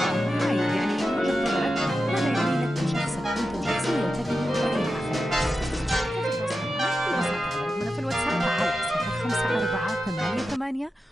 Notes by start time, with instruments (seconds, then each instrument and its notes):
0.00 trombone section F#3 G#3 C#4, saxophone section G#3 D4 F#4 C#5, grand piano E4
0.09 upright bass A#1, hollow-body jazz guitar A#2 G#3 D4 F#4, kick, open hi-hat
0.28 trombone section F#3 G#3 D4, saxophone section G#3 C#4 F#4 D5
0.39 hollow-body jazz guitar A#2 G#3 D4 F#4, trombone section F#3 G#3 D4, saxophone section G#3 D4 F#4 C#5, snare, closed hi-hat
0.57 trumpet section D4 G#4 A#4 F#5
0.68 upright bass F#1, hollow-body jazz guitar A#2 G#3 D4 F#4, kick, open hi-hat
0.79 snare
0.88 snare
0.98 hollow-body jazz guitar A#2 G#3 D4 F#4, saxophone section C#4 F#4 A#4 E5, trombone section E4, snare, closed hi-hat
1.16 grand piano F#3 G#3 A#3 C#4 F4, trombone section A#3 C#4 F#4, saxophone section C#4 F4 A#4 F#5, muted upright bass stroke
1.27 upright bass D#2, hollow-body jazz guitar D#3 G#3 C#4 F#4, kick, open hi-hat
1.46 trombone section A#3 C#4 F4, saxophone section C#4 F#4 A#4 F5, snare, ride
1.57 hollow-body jazz guitar D#3 G#3 C#4 F#4
1.67 upright bass F2
1.75 upright bass D2, trombone section F#3 A#3 D#4, saxophone section C#4 F#4 A#4 D#5, trumpet section F#4 G#4 C#5 F5, open hi-hat
1.86 upright bass A#1, hollow-body jazz guitar D#3 G#3 C#4 F#4, saxophone section G#3 C#4 F4 C5, trombone section C4, kick, open hi-hat
2.05 trombone section F#3 A#3 C#4, saxophone section A#3 F4 F#4 C#5
2.16 hollow-body jazz guitar D#3 G#3 C#4 F#4, snare, closed hi-hat
2.34 grand piano F3 A3 C4 D4 E4, trombone section A3 C4 F4, saxophone section C4 A4 E5 F5, trumpet section F4 C5 D5 G5, open hi-hat
2.46 upright bass D2, hollow-body jazz guitar D3 F3 C4 E4, kick, open hi-hat
2.76 hollow-body jazz guitar D3 F3 C4 E4, grand piano F3 A3 C4 D4 E4, snare, closed hi-hat
2.94 trumpet section A#4 B4 D#5 F5, open hi-hat
3.05 upright bass C#2, hollow-body jazz guitar C#3 B3 F4 A#4, kick, open hi-hat
3.25 trumpet section A#4 B4 D#5 G#5
3.35 hollow-body jazz guitar C#3 B3 F4 A#4, snare, closed hi-hat
3.53 grand piano G3 A#3 D4 D#4 F4, open hi-hat
3.65 upright bass C2, hollow-body jazz guitar C3 F3 A#3 D#4, saxophone section F3 A#3 D4 A4, trombone section A3, trumpet section A#4 D5 D#5 F5, kick, open hi-hat
3.84 trombone section D#3 G3 A#3, saxophone section G3 D4 D#4 A#4, snare, ride
3.94 hollow-body jazz guitar C3 F3 A#3 D#4, grand piano G3 A#3 D4 D#4 F4
4.13 open hi-hat
4.25 upright bass G1, hollow-body jazz guitar C3 F3 A#3 D#4, trombone section D#3 G3 A#3, saxophone section D4 D#4, kick, open hi-hat
4.29 saxophone section G3 A#4
4.43 trombone section D#3 G3 C4, saxophone section A#3 D#4 G4 C5
4.54 hollow-body jazz guitar C3 F3 A#3 D#4, snare, closed hi-hat
4.72 grand piano G3 A3 C4 D#4 F4, trombone section G3 A#3 D4, saxophone section A#3 D#4 G4 D5, open hi-hat
4.84 upright bass F1, hollow-body jazz guitar F2 D#3 A3 C4, trombone section C3 D#3 A3, saxophone section F3 C4 D#4 A4, kick, open hi-hat
5.13 hollow-body jazz guitar F2 D#3 A3 C4, snare, closed hi-hat
5.31 trumpet section A4 C5 D#5 F5, open hi-hat
5.42 upright bass C2, hollow-body jazz guitar F2 D#3 A3 C4
5.61 snare
5.72 hollow-body jazz guitar F2 D#3 A3 C4, snare
5.90 saxophone section A4, trumpet section A#4 C5 D5 G5, kick, crash
6.02 upright bass A#1, saxophone section A#4, kick
6.23 saxophone section C5
6.32 upright bass A1, closed hi-hat
6.43 saxophone section C#5
6.50 saxophone section D5, snare, ride
6.62 upright bass F1
6.79 trumpet section A#4 C5 D5 G5
6.92 cross-stick, closed hi-hat
7.10 grand piano F3 G#3 C4 D#4 G4, saxophone section C5, muted upright bass stroke, open hi-hat
7.21 upright bass F1, trumpet section G#4 C5 D#5 F5, saxophone section G#4, kick, open hi-hat
7.51 closed hi-hat
7.69 muted upright bass stroke, open hi-hat
7.80 upright bass A#1, kick, open hi-hat
8.10 upright bass E2, trumpet section G#4 A#4 D5 F5, cross-stick, closed hi-hat
8.28 grand piano F3 A#3 C4 D#4 G4, snare
8.40 upright bass D#2, trumpet section G4 C5 D#5 F5, saxophone section C5, kick, open hi-hat
8.58 saxophone section F5, kick, crash
8.88 saxophone section D#5, muted upright bass stroke, open hi-hat
9.00 upright bass A#1, saxophone section C5, kick, open hi-hat
9.20 saxophone section A#4
9.29 trumpet section G4 C5 D#5 G5, saxophone section A#4, cross-stick, closed hi-hat
9.47 grand piano G3 B3 C4 E4 A4, saxophone section B4, open hi-hat
9.59 upright bass A1, trumpet section A4 B4 C5 G5, kick, open hi-hat
9.79 saxophone section C5
9.88 closed hi-hat
10.07 muted upright bass stroke, open hi-hat
10.18 upright bass G#1, trumpet section G#4 A#4 C5 F#5
10.37 snare
10.48 snare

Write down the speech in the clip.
محايد يعني من وجهة نظرك ماذا يعني لك كشخصك أنت وشخصيتك رأي الآخرين؟ كيف تتواصلوا معنا؟ بكل بساطة على رقمنا في الواتساب على صفر خمسة أربعة ثمانية, ثمانية